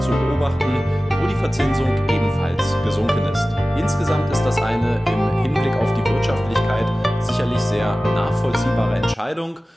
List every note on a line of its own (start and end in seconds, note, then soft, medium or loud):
0.00 0.63 C3 medium
0.00 0.12 G3 medium
0.00 0.12 C4 medium
0.00 0.12 D#4 medium
0.00 0.62 F4 medium
0.00 0.63 C5 loud
0.00 0.32 D#5 loud
0.11 0.31 C2 loud
0.11 0.50 G3 medium
0.11 0.50 C4 medium
0.11 0.50 D#4 medium
0.11 0.50 A4 loud
0.36 0.56 F1 medium
0.60 0.81 G1 loud
0.60 1.32 G2 medium
0.60 1.00 A#3 medium
0.60 1.00 D4 medium
0.60 1.00 G4 medium
0.60 1.10 A4 medium
0.60 1.00 D5 loud
0.85 1.06 G1 medium
1.10 1.30 G1 loud
1.10 1.50 A#3 medium
1.10 1.50 D4 medium
1.10 1.57 G4 medium
1.10 1.50 G4 medium
1.10 1.50 A#4 medium
1.35 1.55 A1 medium
1.60 1.80 G1 loud
1.60 1.79 A#3 medium
1.60 1.80 D4 medium
1.60 2.09 G4 medium
1.60 1.80 G4 medium
1.60 1.79 D5 medium
1.84 2.05 G1 medium
1.84 2.05 A#3 medium
1.84 2.05 D4 medium
1.84 2.05 G4 medium
1.84 2.05 D5 medium
2.09 2.29 G1 loud
2.09 2.48 A#3 medium
2.09 2.48 D4 medium
2.09 2.48 G4 medium
2.09 2.60 A#4 medium
2.09 2.48 D5 medium
2.34 2.54 F1 medium
2.58 2.79 G1 loud
2.58 3.29 G2 medium
2.58 2.97 A#3 medium
2.58 2.98 D4 medium
2.58 2.98 G4 medium
2.58 3.09 C5 medium
2.58 2.98 D5 loud
2.83 3.04 G1 medium
3.07 3.29 G1 medium
3.07 3.47 A#3 medium
3.07 3.47 D4 medium
3.07 3.47 G4 medium
3.07 3.47 A4 medium
3.07 3.34 D5 medium
3.33 3.54 A1 medium
3.33 4.29 F5 loud
3.57 3.78 G1 loud
3.57 3.77 A#3 medium
3.57 3.77 D4 medium
3.57 3.77 G4 medium
3.57 3.77 D5 medium
3.82 4.03 G1 medium
3.82 4.02 A#3 medium
3.82 4.02 D4 medium
3.82 4.02 G4 medium
3.82 4.02 D5 medium
4.07 4.28 G1 medium
4.07 4.32 A#3 medium
4.07 4.32 D4 medium
4.07 4.31 G4 medium
4.07 4.32 D5 loud
4.32 4.73 A1 medium
4.32 5.03 A2 medium
4.32 4.92 A3 medium
4.32 4.92 F4 medium
4.32 4.92 G4 medium
4.32 4.92 C5 medium
4.58 5.03 A4 medium
4.81 5.02 A1 medium
5.07 5.27 A1 medium
5.07 5.45 A3 medium
5.07 5.45 F4 medium
5.07 5.55 G4 medium
5.07 5.46 G4 medium
5.07 5.46 C5 medium
5.31 5.52 A1 medium
5.56 5.77 A1 medium
5.56 5.76 A3 medium
5.56 5.76 F4 medium
5.56 6.05 G4 medium
5.56 5.76 G4 medium
5.56 5.76 C5 medium
5.81 6.02 A1 medium
5.81 6.00 A3 medium
5.81 6.00 F4 medium
5.81 6.00 G4 medium
5.81 6.00 D5 medium
6.06 6.31 A1 loud
6.06 6.45 G3 medium
6.06 6.45 F4 medium
6.06 6.45 G4 medium
6.06 6.57 A#4 medium
6.06 6.45 C5 medium
6.31 6.51 G1 medium
6.31 7.01 A2 medium
6.55 6.76 A1 loud
6.55 6.94 A3 medium
6.55 6.94 F4 medium
6.55 6.94 G4 medium
6.55 6.94 C5 loud
6.55 7.04 C5 medium
6.80 7.01 A1 loud
7.04 7.26 A1 loud
7.04 7.43 A3 medium
7.04 7.44 F4 medium
7.04 7.44 G4 medium
7.04 7.44 C5 medium
7.04 7.12 D5 loud
7.29 7.50 A#1 medium
7.29 8.25 D#5 loud
7.55 7.75 A1 loud
7.55 7.74 A3 medium
7.55 7.74 F4 medium
7.55 7.74 G4 medium
7.55 7.74 C5 medium
7.79 7.99 A1 loud
7.79 7.99 A3 medium
7.79 7.99 F4 medium
7.79 7.99 G4 medium
7.79 7.99 C5 medium
8.04 8.24 A1 loud
8.04 8.43 A3 medium
8.04 8.43 F4 medium
8.04 8.43 G4 medium
8.04 8.44 C5 loud
8.30 8.50 A1 medium
8.53 8.74 A#1 loud
8.53 9.14 A#2 medium
8.53 8.92 A#3 medium
8.53 8.93 D4 medium
8.53 8.93 F4 medium
8.53 8.93 C5 loud
8.53 9.03 C5 medium
8.78 8.99 A#1 medium
9.03 9.14 A#1 medium
9.03 9.14 A#3 medium
9.03 9.14 D4 medium
9.03 9.14 F4 medium
9.03 9.14 A#4 medium
9.03 9.14 C5 medium